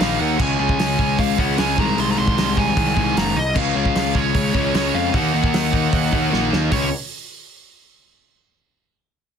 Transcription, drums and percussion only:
0.00 snare, open hi-hat
0.40 kick, crash
0.69 kick
0.79 snare, open hi-hat
0.99 kick
1.19 kick, open hi-hat
1.38 kick
1.58 snare, open hi-hat
1.78 kick
1.98 open hi-hat
2.27 kick
2.38 snare, open hi-hat
2.57 kick
2.77 kick, open hi-hat
2.97 kick
3.17 snare, open hi-hat
3.56 kick, crash
3.85 kick
3.95 snare, open hi-hat
4.15 kick
4.35 kick, open hi-hat
4.55 kick
4.75 snare, open hi-hat
5.14 kick, open hi-hat
5.44 kick
5.54 snare, open hi-hat
5.73 kick
5.93 kick, open hi-hat
6.13 kick
6.33 snare
6.53 snare
6.72 kick, open hi-hat

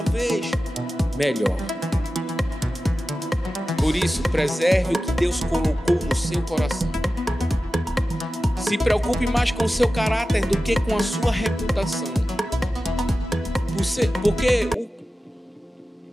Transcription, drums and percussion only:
0.06 kick, closed hi-hat
0.20 closed hi-hat
0.30 closed hi-hat
0.43 closed hi-hat
0.53 kick, cross-stick, closed hi-hat
0.66 closed hi-hat
0.76 closed hi-hat
0.89 closed hi-hat
0.99 kick, closed hi-hat
1.13 closed hi-hat
1.23 closed hi-hat
1.36 closed hi-hat
1.46 kick, cross-stick, closed hi-hat
1.59 closed hi-hat
1.69 closed hi-hat
1.82 closed hi-hat
1.92 kick, closed hi-hat
2.06 closed hi-hat
2.16 closed hi-hat
2.29 closed hi-hat
2.39 kick, cross-stick, closed hi-hat
2.52 closed hi-hat
2.62 kick, closed hi-hat
2.75 closed hi-hat
2.85 kick, closed hi-hat
2.99 closed hi-hat
3.09 closed hi-hat
3.22 closed hi-hat
3.32 kick, cross-stick, closed hi-hat
3.45 closed hi-hat
3.55 closed hi-hat
3.68 closed hi-hat
3.78 kick, closed hi-hat, crash, low woodblock
4.02 cross-stick, closed hi-hat, low conga
4.15 closed hi-hat
4.25 kick, cross-stick, closed hi-hat
4.38 closed hi-hat, low conga, low woodblock
4.48 closed hi-hat
4.61 closed hi-hat
4.72 kick, closed hi-hat
4.85 closed hi-hat
4.95 cross-stick, closed hi-hat, low woodblock
5.08 closed hi-hat
5.18 kick, cross-stick, closed hi-hat
5.31 closed hi-hat
5.41 closed hi-hat
5.54 closed hi-hat, low woodblock
5.65 kick, closed hi-hat
5.88 cross-stick, closed hi-hat, low conga
6.01 closed hi-hat
6.11 kick, cross-stick, closed hi-hat, low woodblock
6.24 closed hi-hat, low conga
6.34 kick, closed hi-hat
6.47 closed hi-hat
6.58 kick, closed hi-hat
6.71 cross-stick, closed hi-hat, low woodblock
6.81 closed hi-hat, low conga
6.94 closed hi-hat
7.04 kick, cross-stick, closed hi-hat
7.17 closed hi-hat
7.27 cross-stick, closed hi-hat, low woodblock
7.41 closed hi-hat
7.51 kick, closed hi-hat
7.74 cross-stick, closed hi-hat, low conga
7.87 closed hi-hat, low woodblock
7.97 kick, cross-stick, closed hi-hat
8.10 closed hi-hat, low conga
8.20 closed hi-hat
8.34 closed hi-hat
8.44 kick, closed hi-hat, low woodblock
8.57 closed hi-hat
8.67 cross-stick, closed hi-hat
8.80 closed hi-hat
8.90 kick, cross-stick, closed hi-hat
9.03 closed hi-hat, low woodblock
9.13 closed hi-hat
9.27 closed hi-hat
9.37 kick, closed hi-hat
9.60 cross-stick, closed hi-hat, low conga, low woodblock
9.73 closed hi-hat
9.83 kick, cross-stick, closed hi-hat
9.96 closed hi-hat, low conga
10.06 kick, closed hi-hat
10.20 closed hi-hat, low woodblock
10.30 kick, closed hi-hat
10.43 cross-stick, closed hi-hat
10.53 closed hi-hat, low conga
10.66 closed hi-hat
10.76 kick, cross-stick, closed hi-hat, low woodblock
10.89 closed hi-hat
10.99 cross-stick, closed hi-hat
11.13 closed hi-hat
11.23 kick, closed hi-hat, low woodblock
11.46 cross-stick, closed hi-hat, low conga
11.59 closed hi-hat
11.69 kick, cross-stick, closed hi-hat
11.82 closed hi-hat, low conga, low woodblock
11.92 closed hi-hat
12.06 closed hi-hat
12.16 kick, closed hi-hat
12.29 closed hi-hat
12.39 cross-stick, closed hi-hat, low woodblock
12.52 closed hi-hat
12.62 kick, cross-stick, closed hi-hat
12.75 closed hi-hat
12.86 closed hi-hat
12.99 closed hi-hat, low woodblock
13.09 kick, closed hi-hat
13.32 cross-stick, closed hi-hat, low conga
13.45 closed hi-hat
13.55 kick, cross-stick, closed hi-hat, low woodblock
13.68 closed hi-hat, low conga
13.79 kick, closed hi-hat
13.92 closed hi-hat
14.02 kick, closed hi-hat
14.15 cross-stick, closed hi-hat, low woodblock
14.25 closed hi-hat, low conga
14.38 closed hi-hat
14.48 kick, cross-stick, closed hi-hat
14.62 closed hi-hat

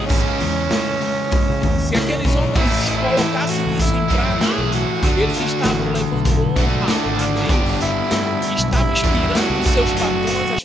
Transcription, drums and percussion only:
0.10 kick, open hi-hat
0.40 open hi-hat
0.71 snare, open hi-hat
1.01 open hi-hat
1.32 kick, open hi-hat
1.63 kick, open hi-hat
1.94 snare, open hi-hat
2.25 kick, open hi-hat
2.56 kick, crash
2.86 closed hi-hat
3.17 snare, closed hi-hat
3.49 closed hi-hat
3.80 kick, closed hi-hat
4.10 kick, closed hi-hat
4.41 snare, closed hi-hat
4.72 closed hi-hat
5.03 kick, closed hi-hat
5.34 closed hi-hat
5.63 snare, closed hi-hat
5.95 closed hi-hat
6.25 kick, closed hi-hat
6.56 kick, closed hi-hat
6.88 snare, closed hi-hat
7.19 closed hi-hat
7.35 snare
7.49 kick, closed hi-hat
7.81 closed hi-hat
8.11 snare, closed hi-hat
8.42 closed hi-hat
8.72 kick, closed hi-hat
9.04 kick, closed hi-hat
9.35 snare, closed hi-hat
9.66 kick, closed hi-hat
9.97 closed hi-hat
10.27 closed hi-hat

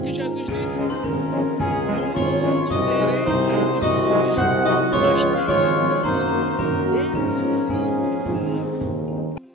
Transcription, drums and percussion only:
0.48 concert bass drum, snare, crash
0.89 snare
1.03 concert bass drum, snare
1.59 concert bass drum, snare
2.16 concert bass drum, snare
2.29 snare
2.43 snare
2.70 concert bass drum, snare, crash
3.12 snare
3.27 concert bass drum, snare
3.82 concert bass drum, snare
4.37 concert bass drum, snare
4.51 snare
4.65 snare
4.92 concert bass drum, snare, crash
5.34 snare
5.48 concert bass drum, snare
6.03 concert bass drum, snare
6.59 concert bass drum, snare
6.73 snare
6.86 snare
7.13 concert bass drum, snare, crash
7.56 snare
7.69 concert bass drum, snare
8.25 concert bass drum, snare
8.81 concert bass drum, snare

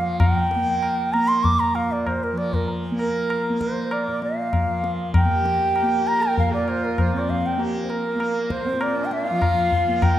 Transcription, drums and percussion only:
0.20 tabla na, tabla ge
0.51 tabla te
0.82 tabla na
1.14 tabla na
1.44 tabla tin, tabla ge
1.75 tabla na
2.07 tabla na, tabla ge
2.37 tabla te
2.53 tabla ge
2.68 tabla tin
2.99 tabla na
3.30 tabla na
3.61 tabla ke
3.91 tabla na
4.22 tabla te
4.53 tabla na, tabla ge
4.84 tabla te
5.14 tabla na, tabla ge
5.45 tabla te
5.76 tabla na
6.07 tabla na
6.37 tabla tin, tabla ge
6.68 tabla na
6.98 tabla na, tabla ge
7.29 tabla ge
7.59 tabla tin
7.90 tabla na
8.20 tabla na
8.50 tabla ke
8.81 tabla na
9.11 tabla te
9.42 tabla na, tabla ge
9.72 tabla ge
10.02 tabla na, tabla ge

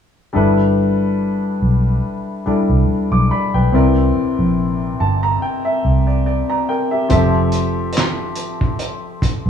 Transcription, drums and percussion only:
7.10 kick, closed hi-hat
7.52 closed hi-hat
7.93 closed hi-hat
7.97 snare, clap
8.36 closed hi-hat
8.61 kick
8.79 closed hi-hat
9.22 kick, closed hi-hat

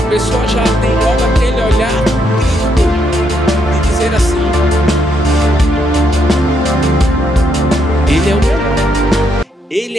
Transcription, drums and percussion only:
0.31 closed hi-hat
0.48 closed hi-hat
0.65 snare, closed hi-hat
1.01 closed hi-hat
1.18 closed hi-hat
1.36 kick, closed hi-hat
1.71 kick, closed hi-hat
1.89 closed hi-hat
2.06 snare, closed hi-hat
2.41 kick, open hi-hat
2.60 closed hi-hat
2.77 kick, closed hi-hat
3.12 closed hi-hat
3.29 closed hi-hat
3.48 snare, closed hi-hat
3.83 kick, closed hi-hat
4.00 closed hi-hat
4.18 kick, closed hi-hat
4.53 closed hi-hat
4.71 closed hi-hat
4.88 snare, closed hi-hat
5.25 open hi-hat
5.41 closed hi-hat
5.60 kick, closed hi-hat
5.94 closed hi-hat
6.12 closed hi-hat
6.30 snare, closed hi-hat
6.65 closed hi-hat
6.82 closed hi-hat
7.00 kick, closed hi-hat
7.36 kick, closed hi-hat
7.54 closed hi-hat
7.71 snare, closed hi-hat
8.07 kick, open hi-hat
8.23 closed hi-hat
8.42 kick, closed hi-hat
8.77 closed hi-hat
8.95 closed hi-hat
9.12 snare, closed hi-hat

